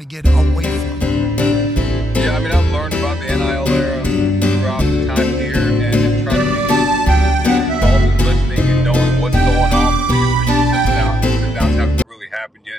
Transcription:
0.24 0.86 D2 medium
0.24 0.47 D3 soft
0.24 0.47 G3 soft
0.24 0.47 C4 soft
0.24 0.47 D4 medium
0.24 0.47 G4 medium
0.63 0.75 D3 medium
0.63 0.75 G3 medium
0.63 0.75 C4 medium
0.63 0.75 D4 medium
0.63 0.75 G4 medium
1.00 1.62 A1 medium
1.00 1.22 D3 soft
1.00 1.23 G3 soft
1.00 1.23 C4 medium
1.00 1.23 D4 medium
1.00 1.23 G4 medium
1.38 1.50 D3 medium
1.38 1.50 G3 medium
1.38 1.50 C4 medium
1.38 1.51 D4 medium
1.38 1.51 G4 medium
1.76 2.38 A1 medium
1.76 1.98 E3 soft
1.76 1.98 G3 soft
1.76 1.98 C4 medium
1.76 1.98 E4 medium
1.76 1.99 A4 medium
2.15 2.26 E3 medium
2.15 2.27 G3 medium
2.15 2.27 C4 medium
2.15 2.27 E4 medium
2.15 2.27 A4 medium
2.51 3.14 E2 medium
2.51 2.74 E3 soft
2.51 2.74 G3 medium
2.51 2.74 C4 soft
2.51 2.74 E4 medium
2.51 2.74 A4 medium
2.91 3.02 E3 medium
2.91 3.02 G3 medium
2.91 3.03 C4 medium
2.91 3.03 E4 medium
2.91 3.03 A4 medium
3.28 3.90 D2 medium
3.28 3.49 D3 soft
3.28 3.50 F#3 soft
3.28 3.50 B3 medium
3.28 3.51 D4 medium
3.28 3.50 G4 medium
3.66 3.78 D3 medium
3.66 3.77 F#3 medium
3.66 3.78 B3 medium
3.66 3.78 D4 medium
3.66 3.78 G4 medium
4.04 4.65 G2 medium
4.04 4.26 D3 soft
4.04 4.26 F#3 medium
4.04 4.26 B3 medium
4.04 4.26 D4 medium
4.04 4.26 G4 medium
4.41 4.53 D3 medium
4.41 4.53 F#3 medium
4.41 4.54 B3 medium
4.41 4.54 D4 medium
4.41 4.54 G4 medium
4.79 5.40 D2 medium
4.79 5.01 D3 medium
4.79 5.01 A3 soft
4.79 5.01 C4 medium
4.79 5.02 F#4 medium
4.79 5.02 A4 medium
5.16 5.29 D3 medium
5.16 5.28 A3 medium
5.16 5.29 C4 medium
5.16 5.29 F#4 medium
5.16 5.29 A4 medium
5.54 6.16 A1 medium
5.54 5.76 D3 medium
5.54 5.76 A3 medium
5.54 5.76 C4 medium
5.54 5.77 F#4 medium
5.54 5.77 A4 medium
5.92 6.04 D3 medium
5.92 6.04 A3 medium
5.92 6.05 C4 medium
5.92 6.05 F#4 medium
5.92 6.05 A4 medium
6.30 6.92 G1 medium
6.30 6.52 D3 medium
6.30 6.52 F#3 soft
6.30 6.52 B3 medium
6.30 6.53 D4 medium
6.30 6.53 G4 soft
6.30 6.71 D5 medium
6.68 6.80 D3 medium
6.68 6.80 F#3 medium
6.68 6.81 B3 medium
6.68 6.81 D4 medium
6.68 6.81 G4 medium
6.68 7.05 A5 medium
7.06 7.67 D2 medium
7.06 7.28 D3 soft
7.06 7.28 F#3 soft
7.06 7.28 B3 medium
7.06 7.28 D4 medium
7.06 7.28 G4 medium
7.06 7.47 G5 medium
7.45 7.56 D3 medium
7.45 7.56 F#3 medium
7.45 7.56 B3 medium
7.45 7.56 D4 medium
7.45 7.56 G4 medium
7.45 7.57 F#5 medium
7.69 8.04 E5 medium
7.81 8.43 F#1 medium
7.81 8.03 C#3 medium
7.81 8.03 E3 medium
7.81 8.04 A3 medium
7.81 8.03 C#4 medium
7.81 8.04 F#4 medium
8.19 8.31 C#3 medium
8.19 8.31 E3 medium
8.19 8.31 A3 medium
8.19 8.31 C#4 medium
8.19 8.32 F#4 medium
8.56 9.19 F1 medium
8.56 8.78 F3 medium
8.56 8.79 C4 medium
8.56 8.79 D#4 medium
8.56 8.79 A4 medium
8.94 9.06 F3 medium
8.94 9.06 C4 medium
8.94 9.07 D#4 medium
8.94 9.07 A4 medium
9.33 9.94 E1 medium
9.33 9.54 E3 medium
9.33 9.54 B3 medium
9.33 9.55 D4 medium
9.33 9.55 G4 medium
9.33 9.73 G5 medium
9.71 9.83 E3 medium
9.71 9.83 B3 medium
9.71 9.83 D4 medium
9.71 9.83 G4 medium
9.71 10.11 D6 medium
10.09 10.70 B1 medium
10.09 10.30 E3 medium
10.09 10.30 B3 medium
10.09 10.31 D4 medium
10.09 10.31 G4 medium
10.09 10.49 B5 medium
10.47 10.58 E3 medium
10.47 10.58 B3 medium
10.47 10.59 D4 medium
10.47 10.59 G4 medium
10.47 10.72 A5 medium
10.72 11.06 G5 medium
10.84 11.45 A1 medium
10.84 11.07 E3 medium
10.84 11.07 G3 soft
10.84 11.07 C4 medium
10.84 11.07 E4 medium
10.84 11.07 A4 soft
11.22 11.34 E3 medium
11.22 11.34 G3 medium
11.22 11.34 C4 medium
11.22 11.34 E4 medium
11.22 11.34 A4 medium
11.60 12.02 D2 medium
11.60 11.81 D3 medium
11.60 11.82 A3 medium
11.60 11.82 C4 medium
11.60 11.82 F#4 medium
11.60 11.82 A4 medium
11.98 12.02 D3 medium
11.98 12.02 A3 medium
11.98 12.02 C4 medium
11.98 12.02 F#4 medium

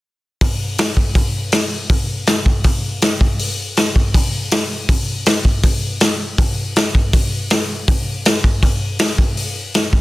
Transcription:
0.41 kick loud
0.41 open hi-hat medium
0.78 snare loud
0.78 open hi-hat medium
0.97 kick medium
1.15 kick loud
1.15 open hi-hat medium
1.52 snare loud
1.52 open hi-hat medium
1.89 kick loud
1.89 open hi-hat medium
2.27 snare loud
2.27 open hi-hat medium
2.46 kick medium
2.64 kick loud
2.64 open hi-hat medium
3.02 snare loud
3.02 open hi-hat medium
3.21 kick medium
3.39 open hi-hat medium
3.77 snare loud
3.77 open hi-hat medium
3.96 kick medium
4.14 kick loud
4.14 open hi-hat medium
4.51 snare loud
4.51 open hi-hat medium
4.89 kick loud
4.89 open hi-hat medium
5.26 snare loud
5.26 open hi-hat medium
5.45 kick medium
5.63 kick loud
5.63 open hi-hat medium
6.00 snare loud
6.00 open hi-hat medium
6.38 kick loud
6.38 open hi-hat medium
6.76 snare loud
6.76 open hi-hat medium
6.95 kick medium
7.13 kick loud
7.13 open hi-hat medium
7.50 snare loud
7.50 open hi-hat medium
7.88 kick loud
7.88 open hi-hat medium
8.25 snare loud
8.25 open hi-hat medium
8.44 kick medium
8.63 kick loud
8.63 open hi-hat medium
8.99 snare loud
8.99 open hi-hat medium
9.18 kick loud
9.37 open hi-hat medium
9.74 snare loud
9.74 open hi-hat medium
9.93 kick medium

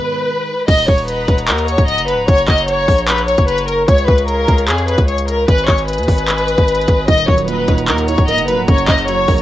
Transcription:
0.00 0.28 B2 medium
0.00 0.48 D#3 medium
0.00 0.68 G#3 medium
0.00 0.64 B4 medium
0.68 0.87 D#1 loud
0.68 2.27 D#5 medium
0.68 0.85 D#5 loud
0.68 3.85 F#5 medium
0.68 3.85 A#5 medium
0.68 2.27 D#6 medium
0.68 kick loud
0.68 closed hi-hat medium
0.68 crash loud
0.78 closed hi-hat medium
0.88 1.27 D#1 loud
0.88 1.05 C#5 medium
0.88 kick loud
0.98 closed hi-hat medium
1.08 1.46 B4 medium
1.08 closed hi-hat medium
1.28 1.50 D#1 loud
1.28 kick medium
1.28 closed hi-hat medium
1.38 closed hi-hat medium
1.48 1.77 D#2 loud
1.48 1.65 A#4 medium
1.48 clap loud
1.48 closed hi-hat medium
1.58 closed hi-hat medium
1.68 1.85 C#5 medium
1.68 closed hi-hat medium
1.78 2.00 C#1 loud
1.78 kick loud
1.78 closed hi-hat medium
1.88 2.05 D#5 loud
1.88 closed hi-hat medium
1.98 2.15 F#1 loud
1.98 closed hi-hat medium
2.08 2.25 B4 medium
2.08 closed hi-hat medium
2.13 2.27 C#1 loud
2.28 2.47 F#1 loud
2.28 3.87 C#5 medium
2.28 2.45 C#5 loud
2.28 5.45 C#6 medium
2.28 kick loud
2.28 closed hi-hat medium
2.38 closed hi-hat medium
2.48 2.87 F#1 loud
2.48 2.65 D#5 medium
2.48 kick loud
2.48 clap medium
2.58 closed hi-hat medium
2.68 3.06 C#5 loud
2.68 closed hi-hat medium
2.88 3.36 A#1 loud
2.88 kick medium
2.88 open hi-hat medium
2.98 closed hi-hat medium
3.08 3.25 B4 medium
3.08 clap loud
3.08 closed hi-hat medium
3.18 closed hi-hat medium
3.28 3.45 C#5 medium
3.28 closed hi-hat medium
3.38 3.86 F#1 loud
3.38 kick loud
3.38 closed hi-hat medium
3.48 3.65 B4 medium
3.48 closed hi-hat medium
3.58 closed hi-hat medium
3.68 3.85 A#4 medium
3.68 closed hi-hat medium
3.88 4.07 C#2 loud
3.88 5.47 G#4 medium
3.88 5.47 C#5 medium
3.88 4.05 C#5 loud
3.88 5.47 F5 medium
3.88 kick loud
3.88 closed hi-hat medium
3.98 closed hi-hat medium
4.08 4.47 C#2 loud
4.08 4.25 B4 medium
4.08 kick loud
4.18 closed hi-hat medium
4.28 4.66 A#4 medium
4.28 closed hi-hat medium
4.48 4.70 C#2 loud
4.48 kick medium
4.48 closed hi-hat medium
4.58 closed hi-hat medium
4.68 4.97 F2 loud
4.68 4.85 G#4 medium
4.68 clap loud
4.68 closed hi-hat medium
4.78 closed hi-hat medium
4.88 5.05 B4 medium
4.88 closed hi-hat medium
4.98 5.46 C#2 loud
4.98 kick loud
4.98 closed hi-hat medium
5.08 5.25 C#5 medium
5.08 closed hi-hat medium
5.18 closed hi-hat medium
5.28 5.45 A#4 medium
5.28 closed hi-hat medium
5.48 5.67 G#1 loud
5.48 5.65 B4 loud
5.48 7.07 B4 medium
5.48 8.39 D#5 medium
5.48 7.07 G#5 medium
5.48 8.40 D#6 medium
5.48 kick loud
5.48 closed hi-hat medium
5.58 closed hi-hat medium
5.68 6.00 G#1 loud
5.68 5.85 C#5 medium
5.68 kick loud
5.68 clap loud
5.78 closed hi-hat medium
5.88 7.04 B4 medium
5.88 closed hi-hat medium
5.93 closed hi-hat medium
5.98 6.08 D#2 loud
5.98 closed hi-hat medium
6.03 closed hi-hat soft
6.08 6.56 G#1 loud
6.08 kick medium
6.08 open hi-hat medium
6.18 closed hi-hat medium
6.28 clap loud
6.28 closed hi-hat medium
6.38 closed hi-hat medium
6.48 closed hi-hat medium
6.58 6.87 G#1 loud
6.58 kick loud
6.58 closed hi-hat medium
6.68 closed hi-hat medium
6.75 closed hi-hat medium
6.81 closed hi-hat soft
6.88 7.07 G#1 loud
6.88 kick loud
6.88 closed hi-hat medium
7.08 7.27 D#1 loud
7.08 8.08 D#3 loud
7.08 7.25 D#5 loud
7.08 9.42 F#5 medium
7.08 9.42 A#5 medium
7.08 kick loud
7.08 closed hi-hat medium
7.18 closed hi-hat medium
7.28 7.67 D#1 loud
7.28 8.28 F#3 medium
7.28 7.45 C#5 medium
7.28 kick loud
7.38 closed hi-hat medium
7.48 8.48 A#2 medium
7.48 7.86 B4 loud
7.48 closed hi-hat medium
7.68 7.90 D#1 loud
7.68 8.07 D#4 medium
7.68 kick medium
7.68 closed hi-hat medium
7.78 closed hi-hat medium
7.88 8.17 D#2 loud
7.88 8.05 A#4 medium
7.88 8.68 D#5 loud
7.88 clap loud
7.88 closed hi-hat medium
7.98 closed hi-hat medium
8.08 8.68 D#4 medium
8.08 8.25 C#5 medium
8.08 closed hi-hat medium
8.18 8.40 C#1 loud
8.18 kick loud
8.18 closed hi-hat medium
8.28 8.68 A#3 loud
8.28 8.45 D#5 loud
8.28 closed hi-hat medium
8.38 8.55 F#1 medium
8.38 closed hi-hat medium
8.48 8.68 F#3 medium
8.48 8.65 B4 medium
8.48 closed hi-hat medium
8.53 8.67 C#1 loud
8.68 8.87 F#1 loud
8.68 9.42 F#2 medium
8.68 9.42 C#5 medium
8.68 8.85 C#5 loud
8.68 9.42 C#6 medium
8.68 kick loud
8.68 closed hi-hat medium
8.78 closed hi-hat medium
8.88 9.27 F#1 loud
8.88 9.42 C#3 medium
8.88 9.05 D#5 medium
8.88 kick loud
8.88 clap loud
8.98 closed hi-hat medium
9.08 9.42 F#3 loud
9.08 9.42 C#5 loud
9.08 closed hi-hat medium
9.28 9.42 A#1 loud
9.28 9.42 A#3 medium
9.28 kick medium
9.28 open hi-hat medium
9.38 closed hi-hat medium

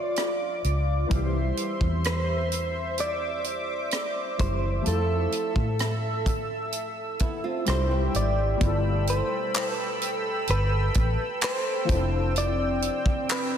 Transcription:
0.00 0.13 F2 medium
0.00 1.05 F3 medium
0.00 1.06 A3 medium
0.00 1.07 C4 medium
0.00 1.08 D4 medium
0.00 1.07 F4 medium
0.00 1.13 A4 medium
0.00 0.61 D5 medium
0.00 1.07 D5 medium
0.00 1.09 D6 medium
0.16 cross-stick loud
0.16 closed hi-hat medium
0.64 1.04 C#2 medium
0.64 closed hi-hat medium
1.07 4.33 E3 medium
1.07 4.34 G3 medium
1.11 1.51 C2 medium
1.11 4.36 C4 medium
1.11 4.82 C5 medium
1.11 4.82 E5 medium
1.11 2.97 C6 medium
1.11 kick loud
1.11 closed hi-hat medium
1.16 4.37 G4 medium
1.57 closed hi-hat medium
1.81 3.88 E2 medium
1.81 kick medium
2.04 3.00 C5 medium
2.04 cross-stick loud
2.04 closed hi-hat medium
2.52 closed hi-hat medium
2.98 4.36 D5 loud
2.98 4.84 D6 medium
2.98 closed hi-hat medium
3.44 closed hi-hat medium
3.91 cross-stick loud
3.91 closed hi-hat medium
4.37 4.79 F#1 medium
4.37 4.85 E3 soft
4.37 4.85 G3 soft
4.37 4.84 C4 soft
4.37 4.88 C5 loud
4.37 kick medium
4.37 closed hi-hat medium
4.42 4.87 G4 medium
4.81 7.61 F3 medium
4.81 7.62 A3 medium
4.86 5.26 F2 loud
4.86 7.63 C4 medium
4.86 7.64 E4 medium
4.86 7.64 A4 medium
4.86 6.70 A4 medium
4.86 7.64 E5 medium
4.86 7.64 E6 medium
4.86 closed hi-hat medium
4.91 7.66 A4 medium
5.32 closed hi-hat medium
5.56 7.63 A2 medium
5.56 kick medium
5.79 cross-stick loud
5.79 closed hi-hat medium
6.26 kick medium
6.26 closed hi-hat medium
6.72 closed hi-hat medium
7.19 7.43 B3 medium
7.19 7.43 E4 medium
7.19 kick medium
7.19 closed hi-hat medium
7.44 7.66 C4 medium
7.44 7.66 F4 medium
7.65 8.07 C2 loud
7.65 8.55 G3 medium
7.65 8.61 C4 medium
7.65 7.90 D4 medium
7.65 8.60 E4 medium
7.65 8.60 G4 medium
7.65 7.90 G4 medium
7.65 8.60 E5 medium
7.65 8.60 G5 medium
7.65 cross-stick loud
7.65 closed hi-hat medium
7.70 8.16 C5 medium
7.70 8.62 C5 medium
7.91 8.58 E4 medium
7.91 8.58 B4 medium
8.14 8.54 G#1 medium
8.14 9.09 D5 loud
8.14 closed hi-hat medium
8.57 11.84 B2 medium
8.57 11.83 G3 medium
8.61 9.20 G1 loud
8.61 11.85 E4 medium
8.61 11.86 F4 medium
8.61 11.86 A4 medium
8.61 13.58 G5 medium
8.61 11.86 B5 medium
8.61 11.86 E6 medium
8.61 kick loud
8.61 closed hi-hat medium
8.66 11.88 A4 medium
9.07 9.70 C5 medium
9.07 closed hi-hat medium
9.54 clap loud
9.54 closed hi-hat medium
9.70 9.99 B4 medium
10.02 closed hi-hat medium
10.47 10.88 G1 loud
10.47 11.44 B4 loud
10.47 closed hi-hat medium
10.94 11.15 A1 medium
10.94 kick loud
10.94 closed hi-hat medium
11.41 12.38 C5 loud
11.41 clap loud
11.41 closed hi-hat medium
11.84 13.58 F3 medium
11.84 13.58 C4 medium
11.89 12.88 F1 loud
11.89 13.58 C4 medium
11.89 13.58 D4 medium
11.89 13.58 E4 medium
11.89 13.58 E6 medium
11.89 kick loud
11.89 closed hi-hat medium
11.94 13.58 A4 medium
12.36 13.27 D5 loud
12.36 closed hi-hat medium
12.82 closed hi-hat medium
13.06 kick loud
13.29 13.58 B4 medium
13.29 clap loud
13.29 closed hi-hat medium

